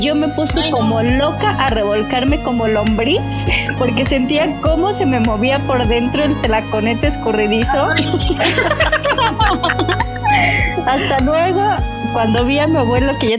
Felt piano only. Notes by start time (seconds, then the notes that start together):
Already playing: B3
0.49 B3
0.79 C#4
1.09 B3
1.38 C#4
1.68 C#4
1.98 C#4
2.28 A#3
2.87 A#3
3.17 C#4
3.47 A#3
3.76 C#4
4.06 C#4
4.36 C#4
4.66 B3
5.25 B3
5.54 C#4
5.84 B3
6.14 C#4
6.44 C#4
6.73 C#4
7.03 C#4
7.62 C#4
7.92 D#4
8.22 C#4
8.52 D#4
8.81 D#4
9.11 D#4
9.40 B3
9.99 B3
10.29 C#4
10.59 B3
10.88 C#4
11.19 C#4
11.48 C#4
11.78 A#3
12.37 A#3
12.67 C#4
12.96 A#3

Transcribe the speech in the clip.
yo me puse Ay, no. como loca a revolcarme como lombriz porque sentía cómo se me movía por dentro el telaconete escurridizo. Hasta luego, cuando vi a mi abuelo que ya